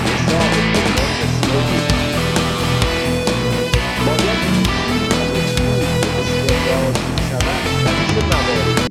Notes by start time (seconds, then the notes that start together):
Already playing: E3 B3 E4 G4
0.05 E1 E2 B2, snare
0.17 E1 E2 B2
0.28 E1 E2 B2, snare
0.40 A1 A2 E3 A3, snare
0.52 snare
0.75 E1 E2 B2, snare
0.86 G1 G2 D3, snare
0.96 E1 E2 B2, kick, crash
1.02 E3
1.21 E1 E2 B2, open hi-hat
1.43 E1 E2 B2, snare, open hi-hat
1.48 A4 D5
1.66 E2 B2, open hi-hat
1.71 A4 D5
1.77 snare
1.89 E1 E2 B2, kick, open hi-hat
1.94 A4 D5
2.12 E1 E2 B2, open hi-hat
2.17 G4 B4
2.36 E1 E2 B2 G4 B4, snare, open hi-hat
2.58 E1 E2 B2, open hi-hat
2.64 G4 B4
2.81 E1 E2 B2 E3, kick, open hi-hat
2.86 B4
3.05 E1 E2 B2, open hi-hat
3.27 A#1 E2 B2, snare, open hi-hat
3.50 E2 B2, open hi-hat
3.72 B1 B2, kick, open hi-hat
3.77 F#3 B3
3.96 B1 B2 F#3, open hi-hat
4.01 A4
4.19 B1 B2 F#3 B3, snare, open hi-hat
4.24 E4
4.42 D#2 B2 F#3, open hi-hat
4.53 snare
4.64 E1 E2 B2, kick, crash
4.69 E3 G4
4.87 E1 E2 B2 A4, open hi-hat
5.10 E1 E2 B2, snare, open hi-hat
5.14 B4
5.35 E2 B2 B4, open hi-hat
5.46 snare
5.56 E1 E2 B2, kick, open hi-hat
5.80 E1 E2 B2, open hi-hat
6.02 E1 E2 B2, snare, open hi-hat
6.25 E1 E2 B2, open hi-hat
6.48 E1 E2 B2 E3, kick, open hi-hat
6.71 E1 E2 B2, open hi-hat
6.93 E1 E2, snare, open hi-hat
6.97 B2
7.18 E2 B2, kick, open hi-hat
7.40 F1 F2 C3 F3, kick, open hi-hat
7.63 F1 F2 C3 A4, open hi-hat
7.85 G1 G2 D3 G3 E4, snare
7.98 high tom
8.09 D2 G2 D3, mid tom
8.21 floor tom
8.31 E1 E2 B2 E3 B3 E4 G4, kick, crash
8.53 E1 E2 B2 A4, open hi-hat
8.76 E1 E2 B2, snare, open hi-hat
8.81 B4